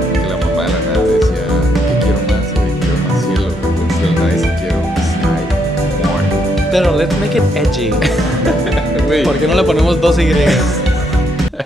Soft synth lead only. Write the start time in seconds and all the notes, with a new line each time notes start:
Already playing: D5
0.68 C5
0.95 A4
1.22 B4
1.49 B4
1.76 D5
2.03 C5
2.30 B4
3.90 B4
4.30 D5
4.43 E5
4.84 G5
4.97 F#5
5.37 E5
5.51 D5
5.91 C5
6.04 D5
7.11 B4
7.65 C5
7.92 B4
8.18 C5
8.45 D5
9.25 C5
9.52 A4
9.79 B4
10.06 B4
10.33 D5
10.59 C5
10.86 B4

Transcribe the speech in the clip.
que la mamá de la nada decía, ¿qué quiero más, güey? Quiero más cielo, güey. Entonces de la nada dice, quiero Sky More. Pero let's make it edgy. Güey, ¿Por qué no le ponemos dos Y?